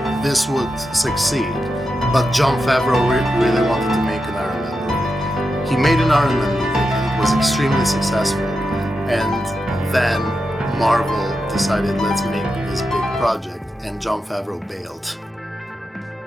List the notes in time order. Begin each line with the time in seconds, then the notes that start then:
0.05 D2 A5
0.22 D5
0.38 A5
0.56 D2 A5
0.73 D5
0.91 A5
1.07 G1 B5
1.23 D5
1.38 B5
1.55 B3 G4
1.67 C4 D5
1.86 B3 B5
2.01 B1 B5
2.17 D5
2.32 B5
2.48 B3 G4
2.59 C4 D5
2.79 B3 B5
2.94 C2 A5
3.10 E5
3.18 D4
3.26 A5
3.40 A3 E4
3.53 B3 E5
3.73 A3 A5
3.89 D2 A5
4.06 D5
4.23 A5
4.39 A3 F#4
4.51 B3 D5
4.72 A5
4.77 A3
4.89 G1 B5
5.05 D5
5.21 B5
5.37 B3 G4
5.49 C4 D5
5.68 B5
5.72 B3
5.84 B1 B5
5.98 D5
6.14 B5
6.29 D4 G4
6.45 D5
6.60 D4 B5
6.75 C2 A5
6.91 E5
7.07 A5
7.22 D2 C6
7.40 E5
7.55 C6
7.71 G1 G2 B5
7.89 D5
8.05 B5
8.22 D4 G4
8.38 D5
8.56 B5
8.60 D4
8.71 G1 G2
8.84 D4
8.96 G4
9.09 D5
9.20 B5
9.32 G5
9.44 D5
9.56 B4
9.67 F#1 F#2
9.80 D4
9.91 A4
10.03 D5
10.15 D6
10.26 A5
10.37 D5
10.49 A4
10.59 F#1 F#2
10.73 D4
10.85 A4
10.96 D5
11.08 C6
11.20 A5
11.32 D5
11.43 C5
11.54 G1 G2
11.66 D4
11.77 G4
11.88 D5
11.99 B5
12.11 G5
12.22 D5
12.34 B4
12.45 C2
12.56 E4
12.68 G4
12.79 E5
12.91 C6
13.03 G5
13.14 E5
13.26 C5